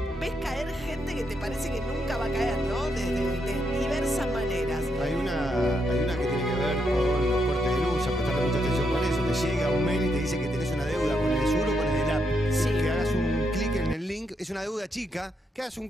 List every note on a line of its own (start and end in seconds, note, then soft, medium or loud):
0.00 0.14 C2 medium
0.09 5.53 E1 medium
0.09 5.45 E2 soft
0.09 0.77 E4 medium
0.09 5.45 G4 medium
0.09 5.33 G4 soft
0.09 5.46 B4 medium
0.09 5.33 E5 soft
0.09 5.46 E5 medium
0.09 5.12 B5 soft
0.77 1.45 D4 medium
0.77 5.12 E6 soft
1.45 2.77 C#4 medium
2.80 3.46 B3 medium
3.48 4.15 C#4 medium
4.15 4.82 B3 medium
4.82 5.50 C#4 medium
5.49 6.09 B1 medium
5.49 10.93 B1 medium
5.49 6.17 B3 medium
5.49 5.73 F#4 medium
5.49 5.83 F#4 medium
5.49 5.83 B4 medium
5.49 5.73 D5 medium
5.49 5.82 D5 medium
5.49 10.51 B5 soft
5.83 6.16 F#4 soft
5.83 6.16 B4 medium
5.83 6.16 D5 soft
6.17 6.77 B1 medium
6.17 6.50 F#4 medium
6.17 6.84 G#4 medium
6.17 6.50 B4 medium
6.17 6.49 D5 medium
6.17 9.43 C#6 soft
6.50 6.84 F#4 soft
6.50 6.83 B4 soft
6.50 6.84 D5 medium
6.84 7.44 B1 medium
6.84 8.19 F#4 medium
6.84 7.17 F#4 medium
6.84 7.09 F#4 medium
6.84 7.17 B4 medium
6.84 7.18 D5 medium
6.84 7.09 D5 medium
6.84 9.43 D6 medium
7.19 7.51 F#4 medium
7.19 7.51 B4 medium
7.19 7.50 D5 medium
7.51 8.11 B1 medium
7.51 7.85 F#4 medium
7.51 7.85 B4 medium
7.51 7.83 D5 medium
7.85 8.19 F#4 medium
7.85 8.18 B4 medium
7.85 8.17 D5 medium
8.19 8.79 B1 medium
8.19 9.54 E4 medium
8.19 8.43 F#4 medium
8.19 8.52 F#4 medium
8.19 8.52 B4 medium
8.19 8.51 D5 medium
8.19 8.43 D5 medium
8.53 8.86 F#4 soft
8.53 8.87 B4 medium
8.53 8.86 D5 medium
8.87 9.46 B1 medium
8.87 9.19 F#4 medium
8.87 9.20 B4 medium
8.87 9.20 D5 soft
9.20 9.53 F#4 medium
9.20 9.53 B4 medium
9.20 9.54 D5 medium
9.43 10.51 D6 soft
9.54 10.14 B1 medium
9.54 10.20 D4 medium
9.54 9.78 F#4 medium
9.54 9.87 F#4 medium
9.54 9.86 B4 medium
9.54 9.78 D5 medium
9.54 9.86 D5 medium
9.87 10.21 F#4 medium
9.87 10.21 B4 medium
9.87 10.20 D5 medium
10.22 10.81 B1 medium
10.22 10.54 F#4 soft
10.22 10.53 B4 medium
10.22 10.55 D5 medium
10.54 10.88 F#4 medium
10.54 10.88 B4 soft
10.54 10.89 D5 medium
10.89 11.49 G#1 medium
10.89 13.93 G#1 medium
10.89 12.20 D#4 medium
10.89 11.22 G#4 medium
10.89 12.20 G#4 medium
10.89 11.22 C5 medium
10.89 12.20 C5 medium
10.89 11.23 D#5 medium
10.89 13.93 G#6 soft
10.89 13.93 A6 soft
11.23 11.55 G#4 soft
11.23 11.54 C5 medium
11.23 11.56 D#5 soft
11.55 12.16 G#1 medium
11.55 11.89 G#4 soft
11.55 11.88 C5 soft
11.55 11.89 D#5 soft
11.89 12.23 G#4 soft
11.89 12.22 C5 soft
11.89 12.23 D#5 soft
12.23 12.83 G#1 medium
12.23 12.91 C4 medium
12.23 13.93 G#4 medium
12.23 12.56 G#4 medium
12.23 12.55 C5 soft
12.23 13.93 C5 medium
12.23 12.57 D#5 soft
12.56 12.90 G#4 soft
12.56 12.89 C5 soft
12.56 12.90 D#5 soft
12.90 13.51 G#1 soft
12.90 13.57 A#3 medium
12.90 13.23 G#4 soft
12.90 13.24 C5 soft
12.90 13.24 D#5 soft
13.24 13.57 G#4 soft
13.24 13.58 C5 soft
13.24 13.56 D#5 soft
13.58 13.93 G#1 soft
13.58 13.93 A#3 medium
13.58 13.91 G#4 soft
13.58 13.90 C5 soft
13.58 13.90 D#5 soft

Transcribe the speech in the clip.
ves caer gente que te parece que nunca va a caer, ¿no? Desde de diversas maneras. Hay una, hay una que tiene que ver con los cortes de luz, a prestarle mucha atención con eso. Te llega un mail y te dice que tenés una deuda con el Sur o con el app. Sí. Y que hagas un clic en el link, es una deuda chica, que hagas un